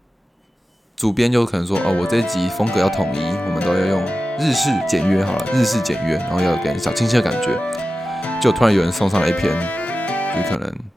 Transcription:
1.75 2.20 A2 medium
1.75 2.21 E3 medium
1.75 2.21 C4 medium
1.75 2.22 E4 medium
1.75 2.01 C5 medium
2.02 2.23 D5 medium
2.21 2.66 A2 medium
2.21 2.67 E3 medium
2.21 2.67 C4 medium
2.21 2.68 E4 medium
2.21 2.50 E5 medium
2.48 2.68 F5 medium
2.67 3.13 G2 medium
2.67 3.13 D3 medium
2.67 3.14 B3 medium
2.67 3.15 D4 medium
2.67 2.96 G5 medium
2.95 3.14 E5 medium
3.14 3.61 G2 soft
3.14 3.60 D3 medium
3.14 3.61 B3 medium
3.14 3.62 D4 medium
3.14 3.62 D5 medium
3.60 4.05 A2 medium
3.60 4.06 D3 medium
3.60 4.06 A3 medium
3.60 4.07 F4 medium
3.60 3.88 C5 medium
3.87 4.09 D5 medium
4.06 4.52 A2 medium
4.06 4.53 D3 medium
4.06 4.54 A3 medium
4.06 4.54 F4 medium
4.06 4.38 E5 medium
4.37 4.55 F5 medium
4.53 4.98 G2 medium
4.53 4.98 E3 medium
4.53 4.99 B3 medium
4.53 5.00 E4 medium
4.53 4.83 G5 loud
4.81 5.03 E5 medium
4.99 5.25 G2 medium
4.99 5.26 E3 medium
4.99 5.26 B3 medium
4.99 5.27 E4 medium
4.99 5.13 D5 medium
5.11 5.29 D5 medium
5.11 5.16 E5 medium
5.26 5.46 G2 soft
5.26 5.45 E3 medium
5.26 5.46 B3 medium
5.26 5.46 E4 medium
5.26 5.33 C5 soft
5.31 5.45 D5 medium
5.46 5.91 A2 medium
5.46 5.92 E3 medium
5.46 5.93 C4 medium
5.46 5.93 E4 medium
5.46 5.74 C5 loud
5.73 5.92 D5 medium
5.92 6.18 A2 medium
5.92 6.19 E3 medium
5.92 6.19 C4 medium
5.92 6.19 E4 medium
5.92 6.20 E5 medium
6.19 6.37 A2 soft
6.19 6.38 E3 soft
6.19 6.39 C4 medium
6.19 6.39 E4 medium
6.19 6.41 F5 medium
6.38 6.84 A2 medium
6.38 6.84 D3 medium
6.38 6.85 A3 medium
6.38 6.85 F4 medium
6.38 6.65 G5 loud
6.66 6.72 E5 medium
6.85 7.30 A2 medium
6.85 7.31 D3 medium
6.85 7.31 A3 soft
6.85 7.32 F4 medium
6.85 7.32 D5 medium
7.31 7.76 G2 medium
7.31 7.78 E3 medium
7.31 7.78 B3 medium
7.31 7.79 E4 medium
7.31 7.60 B4 loud
7.58 7.80 D5 loud
7.77 8.22 G2 soft
7.77 8.22 E3 medium
7.77 8.24 B3 medium
7.77 8.23 E4 medium
7.77 8.06 E5 medium
8.05 8.24 G5 medium
8.23 8.67 A2 medium
8.23 8.68 E3 medium
8.23 8.69 C4 medium
8.23 8.69 E4 medium
8.23 8.67 A5 loud
8.68 8.93 A2 medium
8.68 8.94 E3 medium
8.68 8.94 C4 medium
8.68 8.95 E4 medium
8.94 9.13 A2 medium
8.94 9.13 E3 medium
8.94 9.14 C4 medium
8.94 9.15 E4 medium
9.14 9.59 A2 medium
9.14 9.59 E3 medium
9.14 9.62 C4 medium
9.14 9.60 C4 medium
9.14 9.61 E4 medium
9.14 9.40 C5 medium
9.41 9.62 D5 medium
9.60 9.86 A2 soft
9.60 9.87 E3 medium
9.60 9.87 C4 medium
9.60 9.77 E4 medium
9.60 9.88 E4 medium
9.60 9.87 E5 medium
9.77 9.90 F4 medium
9.87 10.07 A2 medium
9.87 10.08 E3 medium
9.87 10.08 C4 soft
9.87 10.08 E4 medium
9.87 9.94 G4 medium
9.87 10.09 F5 medium
9.94 10.08 E4 medium
10.07 10.51 G2 medium
10.07 10.53 D3 medium
10.07 10.53 B3 medium
10.07 10.53 D4 medium
10.07 10.30 G4 medium
10.07 10.36 G5 loud
10.30 10.54 E4 medium
10.30 10.34 A4 medium
10.34 10.53 E5 medium

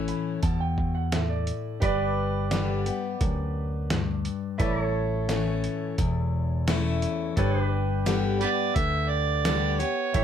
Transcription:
0.00 0.11 A1 medium
0.00 0.36 A2 medium
0.00 0.39 E3 medium
0.00 0.39 A3 medium
0.00 0.40 C#4 medium
0.00 0.40 E4 medium
0.00 1.77 E4 medium
0.00 1.78 A4 medium
0.00 1.79 C#5 medium
0.00 1.78 E5 medium
0.08 0.41 B5 medium
0.08 closed hi-hat medium
0.43 1.50 E2 medium
0.43 1.09 B2 medium
0.43 0.59 A5 medium
0.43 kick loud
0.43 closed hi-hat medium
0.60 0.93 G5 medium
0.78 kick medium
0.95 1.11 F#5 medium
1.12 1.78 A2 medium
1.12 1.29 E5 medium
1.12 snare loud
1.12 closed hi-hat medium
1.30 1.78 D5 medium
1.47 closed hi-hat medium
1.80 2.89 G1 medium
1.80 3.14 G2 medium
1.80 4.55 G4 medium
1.80 4.55 B4 medium
1.80 4.57 B4 medium
1.80 4.56 D5 loud
1.80 4.58 D5 medium
1.80 kick loud
1.80 closed hi-hat medium
2.51 2.85 D3 medium
2.51 2.85 G3 medium
2.51 2.85 B3 medium
2.51 2.85 G4 medium
2.51 snare loud
2.51 closed hi-hat medium
2.86 3.20 B3 soft
2.86 3.19 G4 medium
2.86 closed hi-hat medium
3.21 4.28 D2 medium
3.21 3.87 F#2 medium
3.21 kick loud
3.21 closed hi-hat medium
3.90 4.56 G2 medium
3.90 snare loud
3.90 closed hi-hat medium
4.25 closed hi-hat medium
4.58 5.67 A1 medium
4.58 5.92 A2 medium
4.58 7.32 E4 medium
4.58 7.33 A4 medium
4.58 4.84 B4 medium
4.58 7.34 C#5 medium
4.58 4.80 D5 medium
4.58 kick loud
4.58 closed hi-hat medium
4.80 7.34 A4 medium
4.80 7.35 C#5 medium
5.29 5.95 E3 medium
5.29 5.95 A3 medium
5.29 5.96 C#4 medium
5.29 5.96 E4 medium
5.29 snare loud
5.29 closed hi-hat medium
5.64 closed hi-hat medium
5.98 7.05 E1 medium
5.98 7.30 E2 medium
5.98 kick loud
5.98 closed hi-hat medium
6.67 7.34 E3 medium
6.67 7.34 A3 loud
6.67 7.34 C#4 medium
6.67 7.34 E4 loud
6.67 snare loud
6.67 closed hi-hat medium
7.02 closed hi-hat medium
7.36 8.44 G1 medium
7.36 8.69 G2 medium
7.36 10.10 D4 medium
7.36 10.11 G4 medium
7.36 7.62 A4 medium
7.36 10.12 B4 medium
7.36 7.63 C#5 medium
7.36 kick loud
7.36 closed hi-hat medium
7.62 10.12 G4 medium
7.62 10.13 B4 medium
8.06 8.40 D3 medium
8.06 8.40 G3 medium
8.06 8.40 B3 medium
8.06 8.40 G4 medium
8.06 snare loud
8.06 closed hi-hat medium
8.41 8.75 B3 medium
8.41 8.48 G4 medium
8.41 8.74 G4 medium
8.41 8.48 B4 medium
8.41 8.77 D5 loud
8.41 closed hi-hat medium
8.75 9.83 D2 medium
8.75 9.44 D3 medium
8.75 9.11 E5 loud
8.75 kick loud
8.75 closed hi-hat medium
9.10 9.81 D5 loud
9.45 9.78 D3 medium
9.45 9.79 G3 medium
9.45 9.79 B3 loud
9.45 9.78 G4 loud
9.45 snare loud
9.45 closed hi-hat medium
9.79 10.14 B3 soft
9.79 10.13 G4 medium
9.79 10.23 C#5 medium
9.79 closed hi-hat medium
10.13 10.23 A1 medium
10.13 10.23 A2 medium
10.13 10.23 E4 medium
10.13 10.23 G4 medium
10.13 10.23 A4 medium
10.13 10.23 C#5 medium
10.13 kick loud
10.13 closed hi-hat medium

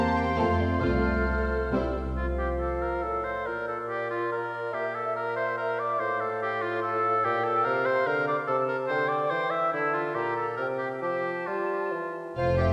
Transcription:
0.00 0.34 A#3 medium
0.00 0.39 A#3 medium
0.00 0.34 C4 medium
0.00 0.37 G4 medium
0.00 1.91 C5 medium
0.00 0.17 A5 medium
0.00 0.80 C6 medium
0.17 0.38 G5 medium
0.36 0.74 F2 medium
0.36 0.57 A3 medium
0.36 1.74 A3 medium
0.36 0.81 A3 medium
0.36 0.58 C4 medium
0.36 0.82 C4 medium
0.36 0.81 F4 medium
0.36 0.58 A4 medium
0.36 0.58 C5 medium
0.36 0.60 F5 medium
0.61 0.82 D5 medium
0.81 1.20 C2 medium
0.81 1.27 A3 soft
0.81 1.04 A3 medium
0.81 1.04 C4 medium
0.81 1.03 F4 medium
0.81 1.27 F4 medium
0.81 1.95 A4 medium
0.81 1.03 C5 medium
0.81 1.28 D5 medium
0.81 1.73 F6 medium
1.28 1.72 A3 soft
1.28 1.72 F4 soft
1.28 1.74 C5 medium
1.72 2.10 C2 soft
1.72 1.93 G3 medium
1.72 1.95 G3 soft
1.72 1.93 C4 medium
1.72 1.95 E4 medium
1.72 1.94 E4 medium
1.72 1.94 C5 medium
1.72 1.96 E6 soft
2.16 3.06 F3 soft
2.16 2.26 F4 medium
2.16 2.58 F5 soft
2.39 2.48 G4 medium
2.59 2.84 A4 medium
2.59 3.03 F5 soft
2.82 3.04 A#4 medium
3.03 3.48 A2 soft
3.03 3.25 A4 medium
3.03 3.46 F5 soft
3.24 3.48 C5 medium
3.46 4.73 A#2 soft
3.46 3.67 A#4 medium
3.46 4.31 D5 soft
3.68 3.77 A4 medium
3.89 4.10 G4 medium
4.11 4.31 F4 medium
4.32 4.75 A#4 medium
4.32 4.73 D5 soft
4.73 5.97 A#2 medium
4.73 4.96 G4 medium
4.73 5.14 E5 soft
4.95 5.15 A4 medium
5.15 5.35 A#4 medium
5.15 5.57 E5 soft
5.36 5.57 C5 medium
5.57 5.81 A#4 medium
5.57 5.99 E5 medium
5.79 6.01 D5 medium
5.99 7.21 A2 medium
5.99 6.22 C5 medium
5.99 6.81 F5 medium
6.21 6.41 A4 medium
6.42 6.63 G4 medium
6.62 6.82 F4 medium
6.82 7.26 A4 medium
6.82 7.23 F5 medium
7.24 7.63 A#2 medium
7.24 7.45 G4 medium
7.24 7.62 G5 medium
7.44 7.66 A4 medium
7.65 8.06 C3 medium
7.65 7.87 A#4 medium
7.65 8.48 F5 medium
7.86 8.08 C5 medium
8.06 8.36 D3 medium
8.06 8.27 A#4 medium
8.28 8.37 D5 medium
8.47 8.89 C3 medium
8.47 8.57 A4 medium
8.47 8.89 A5 medium
8.68 8.77 A#4 medium
8.88 9.30 D3 medium
8.88 9.10 C5 medium
8.88 9.46 G5 medium
9.09 9.32 D5 medium
9.30 9.72 E3 medium
9.30 9.52 C5 medium
9.51 9.72 E5 medium
9.73 10.14 D3 medium
9.73 9.96 E4 medium
9.73 10.14 A5 medium
9.94 10.16 F4 medium
10.15 10.59 A#2 medium
10.15 10.35 G4 medium
10.15 10.57 A#5 soft
10.36 10.56 A4 medium
10.57 11.01 C3 medium
10.57 10.67 A#4 medium
10.57 11.03 G5 soft
10.78 10.89 G4 medium
11.02 11.46 F3 soft
11.02 11.48 G4 medium
11.02 12.15 A5 soft
11.46 11.93 G3 soft
11.46 12.14 F4 soft
11.92 12.36 E3 soft
12.36 12.72 F1 medium
12.36 12.72 F2 medium
12.36 12.72 C4 soft
12.36 12.56 F4 medium
12.36 12.72 A4 medium
12.36 12.57 C5 medium
12.36 12.57 F5 medium
12.58 12.67 G4 medium
12.58 12.72 G4 medium
12.58 12.72 E5 medium
12.58 12.72 G5 medium

